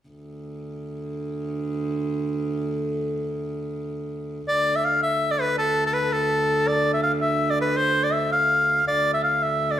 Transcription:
0.08 4.49 D2 medium
4.48 8.89 D2 medium
4.48 4.77 D5 medium
4.76 4.86 E5 medium
4.85 5.01 F5 medium
5.02 5.33 E5 medium
5.31 5.43 D5 medium
5.41 5.58 B4 medium
5.58 5.84 A4 medium
5.86 5.95 A4 medium
5.93 6.14 B4 medium
6.12 6.69 A4 medium
6.68 6.93 D5 medium
6.94 7.02 E5 medium
7.03 7.12 F5 medium
7.22 7.52 E5 medium
7.51 7.60 D5 medium
7.61 7.79 B4 medium
7.77 8.06 C5 medium
8.04 8.15 D5 medium
8.13 8.32 E5 medium
8.32 8.84 F5 medium
8.88 9.80 D2 medium
8.88 9.13 D5 medium
9.14 9.18 E5 medium
9.24 9.44 F5 medium
9.43 9.73 E5 medium
9.71 9.80 D5 medium

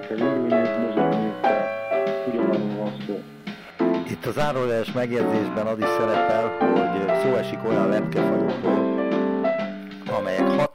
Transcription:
0.00 0.15 G#4 soft
0.00 0.16 D5 soft
0.00 muted upright bass stroke soft
0.00 ride soft
0.17 0.63 A1 medium
0.17 0.28 C#5 medium
0.17 kick soft
0.17 ride medium
0.21 0.95 E4 medium
0.21 0.50 G#4 medium
0.50 1.09 G#4 medium
0.50 0.96 C#5 medium
0.50 0.99 E5 medium
0.50 ride soft
0.64 1.10 G#1 medium
0.64 kick soft
0.64 hi-hat pedal soft
0.64 ride medium
0.97 1.11 E3 medium
0.97 1.11 G#3 medium
0.97 1.11 B3 medium
0.97 1.11 C#4 medium
0.97 1.56 B4 medium
0.97 1.44 C#5 medium
0.97 1.45 F#5 medium
1.12 1.58 B1 loud
1.12 kick soft
1.12 hi-hat pedal soft
1.12 ride medium
1.44 1.91 C#5 medium
1.44 1.89 E5 medium
1.44 1.92 G5 loud
1.44 snare medium
1.44 ride medium
1.59 2.05 A1 medium
1.91 2.50 G4 medium
1.91 2.50 C#5 medium
1.91 2.49 E5 medium
1.91 snare soft
2.06 2.36 E2 medium
2.06 kick soft
2.06 hi-hat pedal soft
2.06 ride medium
2.37 2.52 F3 medium
2.37 2.52 G3 medium
2.37 2.52 C#4 soft
2.37 2.52 E4 medium
2.37 muted upright bass stroke soft
2.53 2.99 C#2 loud
2.53 kick soft
2.53 ride medium
2.69 snare soft
2.85 snare soft
2.99 3.45 D2 medium
2.99 kick soft
2.99 ride medium
3.47 3.92 F2 medium
3.47 kick soft
3.47 hi-hat pedal medium
3.47 ride medium
3.79 3.93 F3 medium
3.79 3.93 A3 medium
3.79 3.93 C4 medium
3.79 3.93 E4 medium
3.79 ride soft
3.94 4.39 E2 medium
3.94 kick soft
3.94 hi-hat pedal medium
3.94 ride medium
4.25 ride soft
4.40 4.86 D#2 medium
4.40 kick soft
4.40 ride medium
4.88 5.34 C#2 medium
4.88 kick soft
4.88 hi-hat pedal medium
4.88 ride medium
5.20 5.34 F#3 medium
5.20 5.34 A3 medium
5.20 5.34 C#4 medium
5.20 5.34 D#4 medium
5.20 ride soft
5.34 5.64 B1 medium
5.34 kick soft
5.34 ride medium
5.67 muted upright bass stroke soft
5.82 6.28 A#1 medium
5.82 6.58 F4 medium
5.82 6.15 A4 medium
5.82 6.11 D5 loud
5.82 kick soft
5.82 ride medium
6.14 6.74 A4 medium
6.14 6.73 D5 medium
6.14 6.62 F5 loud
6.14 snare medium
6.14 ride medium
6.29 6.75 A1 medium
6.29 hi-hat pedal medium
6.61 6.75 F3 medium
6.61 6.75 A3 medium
6.61 6.75 C4 medium
6.61 6.75 D4 medium
6.61 6.77 G5 medium
6.76 7.22 A#1 loud
6.76 7.09 F5 medium
6.76 kick soft
6.76 hi-hat pedal medium
6.76 ride medium
7.08 8.47 G4 medium
7.08 8.47 A#4 medium
7.08 8.46 E5 medium
7.08 kick soft
7.08 ride soft
7.23 7.69 C2 medium
7.23 kick soft
7.23 snare soft
7.23 ride soft
7.55 kick soft
7.70 8.16 C#2 medium
7.70 7.99 G3 medium
7.70 7.99 A#3 soft
7.70 7.99 C#4 medium
7.70 7.99 E4 medium
7.70 hi-hat pedal soft
7.70 mid tom soft
8.01 mid tom medium
8.17 8.63 C2 medium
8.17 8.46 G3 medium
8.17 8.46 A#3 medium
8.17 8.47 C#4 medium
8.17 8.46 E4 medium
8.17 snare medium
8.17 hi-hat pedal soft
8.48 snare medium
8.64 9.10 F2 medium
8.64 9.11 G3 medium
8.64 9.11 A3 medium
8.64 9.11 C4 medium
8.64 9.11 E4 medium
8.64 8.97 C5 medium
8.64 kick medium
8.64 crash medium
8.98 9.41 D5 medium
9.11 9.57 E2 medium
9.11 9.41 G3 medium
9.11 9.41 A3 medium
9.11 9.41 C4 medium
9.11 9.41 D4 medium
9.11 kick soft
9.11 hi-hat pedal medium
9.11 ride medium
9.43 9.59 E5 medium
9.43 snare soft
9.58 10.05 G2 medium
9.58 kick soft
9.58 snare soft
9.58 hi-hat pedal soft
9.58 ride medium
9.90 kick soft
9.90 ride soft
10.06 10.52 D#2 medium
10.06 10.39 C5 medium
10.06 kick soft
10.06 ride medium
10.38 10.52 G3 medium
10.38 10.52 C4 medium
10.38 10.52 C#4 medium
10.38 10.52 F4 medium
10.38 10.65 C#5 medium
10.53 10.65 C#2 medium
10.53 kick soft
10.53 hi-hat pedal medium
10.53 ride medium

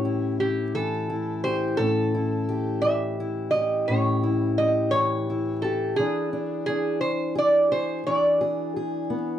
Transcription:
0.00 1.74 A2 medium
0.00 0.74 E3 medium
0.00 1.74 C#4 medium
0.00 1.43 G4 medium
0.00 0.42 C#5 medium
0.05 0.40 E4 medium
0.40 1.09 E4 medium
0.40 0.72 G4 medium
0.75 2.83 E3 medium
0.75 1.40 A4 medium
1.10 2.14 E4 medium
1.44 1.75 G4 medium
1.44 1.80 C5 medium
1.77 3.88 A2 medium
1.77 3.88 C#4 medium
1.77 2.78 A4 loud
2.15 3.20 E4 medium
2.49 3.53 G4 medium
2.82 4.92 E3 medium
2.82 3.48 E5 medium
3.20 4.23 E4 medium
3.51 4.58 G4 medium
3.51 3.88 D#5 medium
3.88 5.93 A2 medium
3.88 5.93 C#4 medium
3.88 4.53 C#5 medium
4.23 5.29 E4 medium
4.58 5.63 G4 medium
4.58 4.93 D#5 medium
4.91 5.99 E3 medium
4.91 5.63 C#5 loud
5.30 5.99 E4 medium
5.62 5.94 G4 medium
5.62 5.96 A4 medium
5.96 8.06 E3 medium
5.96 6.32 D4 medium
5.96 6.65 G#4 medium
6.33 6.68 D4 medium
6.66 8.07 D4 medium
6.66 6.98 G#4 medium
7.01 7.33 C5 medium
7.35 7.71 G#4 medium
7.35 7.73 D5 medium
7.71 8.40 G#4 medium
7.71 8.03 C5 medium
8.07 9.38 E3 medium
8.07 9.38 D4 medium
8.07 9.06 D5 medium
8.41 8.75 G#4 medium
8.76 9.38 G#4 medium
9.10 9.38 B3 medium

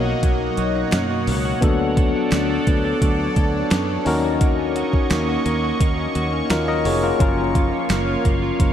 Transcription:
0.00 0.13 B1 loud
0.00 1.58 B2 medium
0.00 0.23 F#3 medium
0.00 0.92 A#3 medium
0.00 1.58 A#3 medium
0.00 0.39 D#4 medium
0.00 1.58 D#4 medium
0.00 1.58 F#4 medium
0.00 1.59 A#4 medium
0.00 4.02 C#5 medium
0.00 1.59 D#5 medium
0.00 4.02 F#5 medium
0.06 0.57 F#4 medium
0.23 0.48 B1 loud
0.23 1.62 F#3 medium
0.23 kick loud
0.23 closed hi-hat medium
0.41 0.74 D#4 medium
0.57 0.83 B1 medium
0.57 1.10 F#4 medium
0.57 closed hi-hat medium
0.75 1.69 D#4 medium
0.92 1.29 F#2 medium
0.92 1.26 A#3 medium
0.92 snare loud
0.92 clap medium
0.92 closed hi-hat medium
0.92 tambourine medium
1.11 1.45 F#4 medium
1.27 1.52 C#2 medium
1.27 1.69 A#3 medium
1.27 open hi-hat medium
1.45 1.97 F#4 medium
1.61 2.12 D2 loud
1.61 3.01 F#3 medium
1.61 4.02 B3 medium
1.61 4.02 D4 medium
1.61 4.03 F#4 medium
1.61 4.04 A4 medium
1.61 4.03 A4 medium
1.61 4.04 D5 medium
1.61 kick loud
1.61 closed hi-hat medium
1.80 2.14 D4 medium
1.97 2.49 A4 medium
1.97 kick loud
1.97 closed hi-hat medium
2.15 3.18 D4 medium
2.32 2.57 D2 loud
2.32 2.66 B3 medium
2.32 snare loud
2.32 clap medium
2.32 closed hi-hat medium
2.32 tambourine medium
2.50 2.83 A4 medium
2.67 2.92 D2 loud
2.67 3.70 B3 medium
2.67 kick loud
2.67 closed hi-hat medium
2.85 3.36 A4 medium
3.02 3.27 D2 medium
3.02 6.52 F#3 medium
3.02 kick medium
3.02 closed hi-hat medium
3.19 3.53 D4 medium
3.36 3.62 D2 loud
3.36 3.88 A4 medium
3.36 kick medium
3.36 closed hi-hat medium
3.54 4.14 D4 medium
3.71 3.96 F#2 loud
3.71 4.06 B3 medium
3.71 snare loud
3.71 clap medium
3.71 closed hi-hat medium
3.71 tambourine medium
3.89 4.13 A4 medium
4.05 4.82 D#2 loud
4.05 8.72 A#3 medium
4.05 4.41 A#3 medium
4.05 6.81 C#4 medium
4.05 6.81 D#4 medium
4.05 6.47 F#4 medium
4.05 6.47 A#4 medium
4.05 8.72 C#5 medium
4.05 7.17 D#5 medium
4.05 8.72 C#6 medium
4.05 open hi-hat medium
4.24 4.76 F#4 medium
4.41 5.11 A#3 medium
4.41 kick loud
4.41 closed hi-hat medium
4.59 4.93 C#4 medium
4.76 5.28 F#4 medium
4.76 closed hi-hat medium
4.93 5.98 C#4 medium
4.93 kick medium
5.11 5.36 D#2 loud
5.11 5.46 A#3 medium
5.11 snare loud
5.11 clap medium
5.11 closed hi-hat medium
5.11 tambourine medium
5.29 5.63 F#4 medium
5.46 5.71 D#2 medium
5.46 5.80 A#3 medium
5.46 closed hi-hat medium
5.63 6.15 F#4 medium
5.80 6.06 D#2 loud
5.80 6.50 A#3 medium
5.80 kick loud
5.80 closed hi-hat medium
5.98 6.33 C#4 medium
6.15 6.41 D#2 loud
6.15 6.68 F#4 medium
6.15 closed hi-hat medium
6.33 7.37 C#4 medium
6.50 6.87 D#2 medium
6.50 6.85 A#3 medium
6.50 6.67 F4 medium
6.50 6.67 A#4 medium
6.50 snare loud
6.50 clap medium
6.50 closed hi-hat medium
6.50 tambourine medium
6.68 7.02 F#4 medium
6.68 6.85 A#4 medium
6.68 6.85 D#5 medium
6.85 7.10 F1 medium
6.85 7.90 A#3 medium
6.85 7.02 G#4 medium
6.85 7.02 C#5 medium
6.85 open hi-hat medium
7.03 7.19 F4 medium
7.03 7.55 F#4 medium
7.03 7.21 A#4 medium
7.19 7.70 F#1 loud
7.19 8.58 F3 medium
7.19 8.72 C#4 medium
7.19 8.72 F4 medium
7.19 8.72 A#4 medium
7.19 8.72 F5 medium
7.19 kick loud
7.19 closed hi-hat medium
7.38 7.71 C#4 medium
7.55 8.06 F4 medium
7.55 kick loud
7.55 closed hi-hat medium
7.72 8.72 C#4 medium
7.90 8.15 F#1 loud
7.90 8.24 A#3 medium
7.90 snare loud
7.90 clap medium
7.90 closed hi-hat medium
7.90 tambourine medium
8.07 8.41 F4 medium
8.25 8.50 F#1 medium
8.25 8.72 A#3 medium
8.25 kick medium
8.25 closed hi-hat medium
8.42 8.72 F4 medium
8.60 8.72 F#1 loud
8.60 8.72 F3 medium
8.60 kick medium
8.60 closed hi-hat loud

